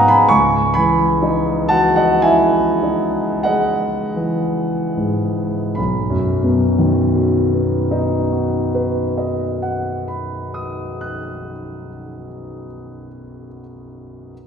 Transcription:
Already playing: C#2 G#2 G#3 B3 D#4 G#4 F5 F#5 G#5 A#5 B5 C#6 D#6
0.08 G#5 B5
0.28 C#2 G#5 C#6
0.74 E3 G#5 B5
1.22 D#4
1.69 F#4 F#5 A5
1.96 D#5 F#5
2.22 E4 E5 G#5
2.83 D#4
3.43 G#3 D#5 F#5
4.16 E3
4.97 G#2
5.75 B1 B5
6.10 F#2
6.44 B2
6.79 D#3
7.15 F#3
7.54 B3
7.91 D#4
8.32 F#4
8.75 B4
9.18 D#5
9.62 F#5
10.08 B5
10.54 D#6
11.01 F#6

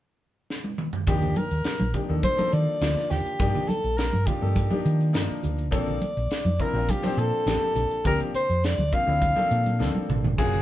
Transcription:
0.50 snare
0.64 high tom
0.78 mid tom
0.93 floor tom
1.07 D#2 F3 A#3 D4 D#4 G4, kick, closed hi-hat
1.22 closed hi-hat, low conga
1.36 A#4, closed hi-hat, high conga
1.51 D#2, closed hi-hat
1.64 D#4 G4, muted fingered electric bass stroke, snare, closed hi-hat
1.80 A#1, high conga
1.94 F3 A#3 D4 D#4 G4, kick, closed hi-hat, low conga
2.09 D#2 F3 A#3 D4 D#4 A4
2.23 C5, kick, closed hi-hat, high conga
2.37 F3 A#3 D4 D#4 A4, muted fingered electric bass stroke, closed hi-hat, high conga
2.52 D#3 D5, closed hi-hat
2.81 D2 F3 A#3 D4 D#4 F4, snare, closed hi-hat
2.97 muted fingered electric bass stroke, snare
3.11 D#2 G4, snare, closed hi-hat, low conga
3.26 closed hi-hat
3.39 G2 F3 A#3 D4 D#4 G4, kick, closed hi-hat
3.55 closed hi-hat, low conga
3.68 D#4 A4, muted fingered electric bass stroke, closed hi-hat, high conga
3.84 A#1, closed hi-hat
3.97 D#4 G4 A#4, snare, closed hi-hat
4.13 G2, high conga
4.26 F3 A#3 D4 D#4 F4 G4, kick, closed hi-hat, low conga
4.41 G2 F3 A#3 D4 D#4 A4
4.56 kick, closed hi-hat, high conga
4.70 F3 A#3 D4 D#4 G4, high conga
4.86 D#3, closed hi-hat
5.01 closed hi-hat
5.13 G2 F3 A#3 D4 D#4 A#4, snare, closed hi-hat
5.30 muted fingered electric bass stroke, closed hi-hat
5.43 D2, closed hi-hat, low conga
5.59 closed hi-hat
5.71 A#1 F3 A#3 C4 D4 A4 D5, kick, closed hi-hat
5.87 closed hi-hat, low conga
6.01 D4 A4, closed hi-hat, high conga
6.17 A#1, closed hi-hat
6.31 D4 A4, snare, closed hi-hat
6.45 F2, high conga
6.59 F3 A#3 C4 D4 E4 A#4, muted fingered electric bass stroke, kick, closed hi-hat, low conga
6.73 A#1 F3 A#3 C4 D4 F4
6.89 G4, kick, closed hi-hat, high conga
7.02 F3 A#3 C4 D4 C5, muted fingered electric bass stroke, closed hi-hat, high conga
7.17 A#2 A4, closed hi-hat
7.46 A1 F3 A#3 C4 D4 G4, snare, closed hi-hat
7.75 A#1, closed hi-hat, low conga
7.91 closed hi-hat
8.05 D2 F3 A#3 C4 D4 G4 A#4, kick, closed hi-hat
8.20 closed hi-hat, low conga
8.34 D4 A#4 C5, muted fingered electric bass stroke, closed hi-hat
8.49 F2, closed hi-hat
8.63 D4 A4 D5, snare, closed hi-hat
8.78 D2, high conga
8.92 F3 A#3 C4 D4 F4 F5, kick, closed hi-hat
9.07 D2 F3 A#3 C4 D4 E4
9.22 kick, closed hi-hat, high conga
9.36 F3 A#3 C4 D4 A4, high conga
9.51 A#2, closed hi-hat
9.66 closed hi-hat, high conga
9.79 D2 F3 A#3 C4 D4 A4, snare, high conga
9.95 muted fingered electric bass stroke, high tom, high conga
10.09 A1, mid tom, low conga
10.24 floor tom, low conga
10.38 F#1 F#3 A#3 C#4 F4 G#4, kick, closed hi-hat, crash
10.54 closed hi-hat, low conga

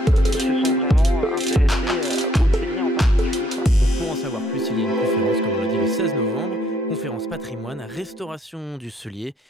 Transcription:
Already playing: C4 F4 G4 G5
0.07 kick, closed hi-hat, high bongo
0.13 closed hi-hat, high bongo
0.18 high bongo
0.25 closed hi-hat, high bongo
0.29 closed hi-hat, high bongo
0.35 high bongo
0.40 closed hi-hat
0.65 closed hi-hat
0.91 kick
0.98 closed hi-hat
1.05 closed hi-hat
1.23 high bongo
1.37 closed hi-hat
1.40 closed hi-hat
1.44 closed hi-hat
1.47 closed hi-hat
1.48 closed hi-hat
1.53 kick, closed hi-hat, high bongo
1.70 clap, closed hi-hat
1.88 clap
2.03 closed hi-hat
2.05 closed hi-hat
2.08 closed hi-hat
2.10 closed hi-hat
2.13 closed hi-hat
2.16 closed hi-hat
2.18 closed hi-hat
2.21 closed hi-hat
2.35 kick, clap, closed hi-hat
2.54 closed hi-hat, high bongo
3.00 kick, clap, closed hi-hat
3.19 closed hi-hat, high bongo
3.33 closed hi-hat
3.51 closed hi-hat
3.66 A3, kick, crash
3.77 E4
3.87 G4
3.95 B4
4.06 C5

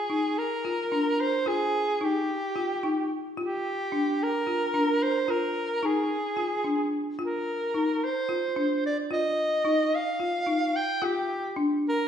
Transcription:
Already playing: G#4
0.10 D#4
0.38 A#4
0.65 F4
0.92 D4
1.20 C5
1.46 F4 G#4
2.01 D#4 G4
2.56 F4
2.83 D#4
3.37 F4 G4
3.92 D4
4.23 A#4
4.47 F4
4.74 D4
5.03 C5
5.28 F4 A#4
5.83 D#4 G#4
6.37 F4
6.64 D4
7.19 F4
7.24 A#4
7.74 D#4
8.04 C5
8.29 F4
8.56 D4
8.86 D5
9.11 F4 D#5
9.65 D#4
9.95 F5
10.20 F4
10.46 D#4
10.76 G5
11.02 F4 G4
11.56 D4
11.89 A#4

